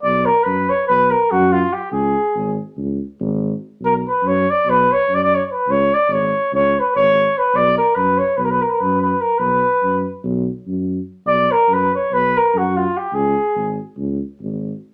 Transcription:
<<
  \new Staff \with { instrumentName = "Flugelhorn" } { \time 9/8 \tempo 4. = 96 d''8 ais'8 b'8 cis''8 b'8 ais'8 fis'8 eis'8 g'8 | gis'4. r2. | ais'8 b'8 cis''8 d''8 b'8 cis''8 d''32 r32 d''16 cis''16. cis''32 b'8 | cis''8 d''8 cis''4 cis''8 b'8 cis''4 b'8 |
d''8 ais'8 b'8 cis''8 b'32 ais'32 b'16 ais'32 b'32 ais'16 b'8 b'8 ais'8 | b'4. r2. | d''8 ais'8 b'8 cis''8 b'8 ais'8 fis'8 eis'8 g'8 | gis'4. r2. | }
  \new Staff \with { instrumentName = "Tuba" } { \clef bass \time 9/8 b,,4 fis,4 b,,4 fis,4. | cis,4 gis,,4 cis,4 gis,,4. | b,,4 fis,4 b,,4 fis,4. | cis,4 gis,,4 cis,4 gis,,4. |
b,,4 fis,4 b,,4 fis,4. | b,,4 fis,4 b,,4 fis,4. | b,,4 fis,4 b,,4 fis,4. | cis,4 gis,,4 cis,4 gis,,4. | }
>>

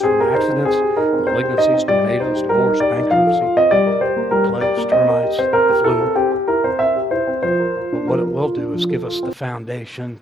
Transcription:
\new Staff \with { instrumentName = "Grand piano" } { \time 3/4 \key c \minor \tempo 4 = 98 << { aes'16 bes'16 c''8 aes'8 bes'8 c''8 ees''8 | \key c \dorian d''8 c''8 bes'8 d''8 f''8. ees''16 | d''8 c''8 bes'8 d''8 ees''8. c''16 | bes'8 a'8 g'8 bes'16 c''16 e''8 c''8 |
c''4 bes'4 r4 | } \\ { c'16 g'16 ees'16 c'16 c'16 g'16 ees'16 c'16 c'16 g'16 ees'16 c'16 | g16 g'16 ees'16 g'16 g16 ees'16 g'16 ees'16 f16 a'16 f'16 c'16 | g16 bes'16 g'16 bes16 g16 r16 g'16 bes16 c'16 bes'16 g'16 c'16 | c'16 g'16 e'16 c'16 c'16 r16 e'16 c'16 c'16 g'16 e'16 c'16 |
f16 bes'16 f'16 d'16 f16 bes'16 f'16 d'16 f16 a'16 f'16 c'16 | } >> }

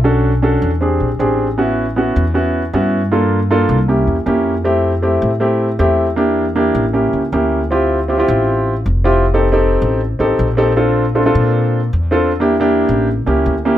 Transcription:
<<
  \new Staff \with { instrumentName = "Grand piano" } { \time 4/4 \key a \phrygian \tempo 4 = 157 <cis' d' fis' a'>8. r16 <cis' d' fis' a'>8. r16 <bis d' g' gis'>8. r16 <bis d' g' gis'>8. r16 | <b cis' e' fis'>8. r16 <b cis' e' fis'>8. r16 <b cis' e' fis'>8. r16 <b cis' e' fis'>8. r16 | <bes d' f' a'>8. r16 <bes d' f' a'>8. r16 <bes des' e' g'>8. r16 <bes des' e' g'>8. r16 | <a c' e' g'>8. r16 <a c' e' g'>8. r16 <a c' e' g'>8. r16 <a c' e' g'>8. r16 |
<bes d' e' g'>8. r16 <bes d' e' g'>8. r16 <bes cis' e' g'>8. r16 <bes cis' e' g'>8. r16 | \key d \minor <c' e' f' g'>8. r16 <c' e' f' g'>16 <c' e' f' g'>4. r8. <c' e' f' g'>8 | r16 <c' ees' g' a'>16 r16 <c' ees' g' a'>4~ <c' ees' g' a'>16 r8 <c' ees' g' a'>8. r16 <c' ees' g' a'>16 r16 | <c' d' f' a'>8. r16 <c' d' f' a'>16 <c' d' f' a'>4. r8. <c' d' f' a'>8 |
r16 <bes d' e' g'>16 r16 <bes d' e' g'>4~ <bes d' e' g'>16 r8 <bes cis' e' g'>8. r16 <bes cis' e' g'>16 r16 | }
  \new Staff \with { instrumentName = "Upright bass" } { \clef bass \time 4/4 \key a \phrygian b,,4. e,4 bes,,8 a,,4~ | a,,4. e,4. g,4~ | g,4. c,4 e,8 f,4~ | f,4. a,4. e,4~ |
e,4. a,,4 cis,8 d,4~ | \key d \minor d,4. a,,4. f,,4~ | f,,4. a,,4 a,,8 bes,,4~ | bes,,4. bes,4. e,4~ |
e,4. a,,4 cis,8 d,4 | }
>>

